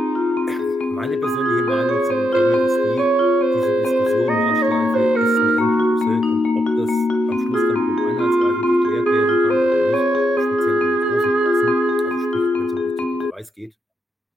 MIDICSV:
0, 0, Header, 1, 4, 480
1, 0, Start_track
1, 0, Tempo, 435098
1, 1372, Time_signature, 7, 2, 24, 8
1, 14685, End_track
2, 0, Start_track
2, 0, Title_t, "Celesta"
2, 0, Program_c, 0, 8
2, 1355, Note_on_c, 0, 87, 52
2, 1552, Note_on_c, 0, 92, 40
2, 2687, Note_off_c, 0, 87, 0
2, 2846, Note_off_c, 0, 92, 0
2, 14685, End_track
3, 0, Start_track
3, 0, Title_t, "Clarinet"
3, 0, Program_c, 1, 71
3, 0, Note_on_c, 1, 63, 71
3, 897, Note_off_c, 1, 63, 0
3, 1384, Note_on_c, 1, 68, 68
3, 1862, Note_on_c, 1, 72, 78
3, 1879, Note_off_c, 1, 68, 0
3, 2104, Note_on_c, 1, 73, 72
3, 2121, Note_off_c, 1, 72, 0
3, 2336, Note_on_c, 1, 72, 76
3, 2352, Note_off_c, 1, 73, 0
3, 2572, Note_off_c, 1, 72, 0
3, 2580, Note_on_c, 1, 72, 78
3, 3249, Note_off_c, 1, 72, 0
3, 3295, Note_on_c, 1, 73, 78
3, 3784, Note_on_c, 1, 72, 76
3, 3800, Note_off_c, 1, 73, 0
3, 4249, Note_off_c, 1, 72, 0
3, 4256, Note_on_c, 1, 72, 81
3, 4735, Note_on_c, 1, 75, 91
3, 4752, Note_off_c, 1, 72, 0
3, 5098, Note_on_c, 1, 73, 84
3, 5114, Note_off_c, 1, 75, 0
3, 5464, Note_on_c, 1, 72, 92
3, 5480, Note_off_c, 1, 73, 0
3, 5695, Note_on_c, 1, 70, 85
3, 5711, Note_off_c, 1, 72, 0
3, 6168, Note_off_c, 1, 70, 0
3, 6178, Note_on_c, 1, 66, 72
3, 6617, Note_off_c, 1, 66, 0
3, 8318, Note_on_c, 1, 68, 75
3, 8555, Note_on_c, 1, 63, 76
3, 8572, Note_off_c, 1, 68, 0
3, 9033, Note_off_c, 1, 63, 0
3, 9040, Note_on_c, 1, 65, 80
3, 9488, Note_off_c, 1, 65, 0
3, 9523, Note_on_c, 1, 65, 75
3, 9970, Note_off_c, 1, 65, 0
3, 9996, Note_on_c, 1, 68, 84
3, 10484, Note_on_c, 1, 72, 88
3, 10501, Note_off_c, 1, 68, 0
3, 10961, Note_on_c, 1, 73, 86
3, 10978, Note_off_c, 1, 72, 0
3, 11448, Note_on_c, 1, 68, 81
3, 11464, Note_off_c, 1, 73, 0
3, 14335, Note_off_c, 1, 68, 0
3, 14685, End_track
4, 0, Start_track
4, 0, Title_t, "Marimba"
4, 0, Program_c, 2, 12
4, 169, Note_on_c, 2, 65, 62
4, 326, Note_off_c, 2, 65, 0
4, 407, Note_on_c, 2, 60, 63
4, 564, Note_off_c, 2, 60, 0
4, 653, Note_on_c, 2, 68, 67
4, 808, Note_off_c, 2, 68, 0
4, 891, Note_on_c, 2, 60, 73
4, 1047, Note_off_c, 2, 60, 0
4, 1139, Note_on_c, 2, 68, 66
4, 1292, Note_off_c, 2, 68, 0
4, 1372, Note_on_c, 2, 60, 69
4, 1527, Note_off_c, 2, 60, 0
4, 1606, Note_on_c, 2, 65, 60
4, 1762, Note_off_c, 2, 65, 0
4, 1850, Note_on_c, 2, 60, 71
4, 2005, Note_off_c, 2, 60, 0
4, 2084, Note_on_c, 2, 68, 62
4, 2241, Note_off_c, 2, 68, 0
4, 2320, Note_on_c, 2, 60, 65
4, 2477, Note_off_c, 2, 60, 0
4, 2566, Note_on_c, 2, 65, 69
4, 2721, Note_off_c, 2, 65, 0
4, 2801, Note_on_c, 2, 60, 71
4, 2958, Note_off_c, 2, 60, 0
4, 3038, Note_on_c, 2, 68, 61
4, 3196, Note_off_c, 2, 68, 0
4, 3283, Note_on_c, 2, 60, 68
4, 3439, Note_off_c, 2, 60, 0
4, 3522, Note_on_c, 2, 65, 72
4, 3678, Note_off_c, 2, 65, 0
4, 3763, Note_on_c, 2, 60, 64
4, 3918, Note_off_c, 2, 60, 0
4, 4004, Note_on_c, 2, 68, 68
4, 4159, Note_off_c, 2, 68, 0
4, 4242, Note_on_c, 2, 60, 72
4, 4397, Note_off_c, 2, 60, 0
4, 4484, Note_on_c, 2, 68, 73
4, 4638, Note_off_c, 2, 68, 0
4, 4722, Note_on_c, 2, 58, 74
4, 4878, Note_off_c, 2, 58, 0
4, 4959, Note_on_c, 2, 63, 61
4, 5115, Note_off_c, 2, 63, 0
4, 5201, Note_on_c, 2, 58, 67
4, 5356, Note_off_c, 2, 58, 0
4, 5447, Note_on_c, 2, 66, 60
4, 5601, Note_off_c, 2, 66, 0
4, 5684, Note_on_c, 2, 58, 68
4, 5838, Note_off_c, 2, 58, 0
4, 5924, Note_on_c, 2, 63, 70
4, 6078, Note_off_c, 2, 63, 0
4, 6158, Note_on_c, 2, 58, 75
4, 6314, Note_off_c, 2, 58, 0
4, 6396, Note_on_c, 2, 66, 67
4, 6552, Note_off_c, 2, 66, 0
4, 6631, Note_on_c, 2, 58, 76
4, 6789, Note_off_c, 2, 58, 0
4, 6873, Note_on_c, 2, 63, 73
4, 7031, Note_off_c, 2, 63, 0
4, 7116, Note_on_c, 2, 58, 68
4, 7272, Note_off_c, 2, 58, 0
4, 7354, Note_on_c, 2, 66, 71
4, 7512, Note_off_c, 2, 66, 0
4, 7596, Note_on_c, 2, 58, 74
4, 7753, Note_off_c, 2, 58, 0
4, 7835, Note_on_c, 2, 66, 72
4, 7992, Note_off_c, 2, 66, 0
4, 8076, Note_on_c, 2, 60, 75
4, 8233, Note_off_c, 2, 60, 0
4, 8317, Note_on_c, 2, 65, 66
4, 8474, Note_off_c, 2, 65, 0
4, 8558, Note_on_c, 2, 60, 72
4, 8715, Note_off_c, 2, 60, 0
4, 8800, Note_on_c, 2, 68, 69
4, 8956, Note_off_c, 2, 68, 0
4, 9036, Note_on_c, 2, 60, 67
4, 9193, Note_off_c, 2, 60, 0
4, 9283, Note_on_c, 2, 65, 65
4, 9438, Note_off_c, 2, 65, 0
4, 9520, Note_on_c, 2, 60, 76
4, 9676, Note_off_c, 2, 60, 0
4, 9761, Note_on_c, 2, 68, 62
4, 9917, Note_off_c, 2, 68, 0
4, 9999, Note_on_c, 2, 60, 72
4, 10156, Note_off_c, 2, 60, 0
4, 10247, Note_on_c, 2, 65, 72
4, 10401, Note_off_c, 2, 65, 0
4, 10487, Note_on_c, 2, 60, 68
4, 10642, Note_off_c, 2, 60, 0
4, 10723, Note_on_c, 2, 68, 65
4, 10879, Note_off_c, 2, 68, 0
4, 10964, Note_on_c, 2, 60, 76
4, 11120, Note_off_c, 2, 60, 0
4, 11198, Note_on_c, 2, 68, 71
4, 11356, Note_off_c, 2, 68, 0
4, 11441, Note_on_c, 2, 60, 72
4, 11598, Note_off_c, 2, 60, 0
4, 11677, Note_on_c, 2, 65, 64
4, 11836, Note_off_c, 2, 65, 0
4, 11926, Note_on_c, 2, 60, 67
4, 12082, Note_off_c, 2, 60, 0
4, 12163, Note_on_c, 2, 68, 60
4, 12320, Note_off_c, 2, 68, 0
4, 12400, Note_on_c, 2, 60, 65
4, 12558, Note_off_c, 2, 60, 0
4, 12641, Note_on_c, 2, 65, 69
4, 12799, Note_off_c, 2, 65, 0
4, 12881, Note_on_c, 2, 60, 77
4, 13039, Note_off_c, 2, 60, 0
4, 13117, Note_on_c, 2, 68, 60
4, 13277, Note_off_c, 2, 68, 0
4, 13359, Note_on_c, 2, 60, 68
4, 13518, Note_off_c, 2, 60, 0
4, 13603, Note_on_c, 2, 65, 68
4, 13761, Note_off_c, 2, 65, 0
4, 13847, Note_on_c, 2, 60, 62
4, 14004, Note_off_c, 2, 60, 0
4, 14085, Note_on_c, 2, 68, 61
4, 14243, Note_off_c, 2, 68, 0
4, 14328, Note_on_c, 2, 60, 70
4, 14485, Note_off_c, 2, 60, 0
4, 14567, Note_on_c, 2, 68, 67
4, 14685, Note_off_c, 2, 68, 0
4, 14685, End_track
0, 0, End_of_file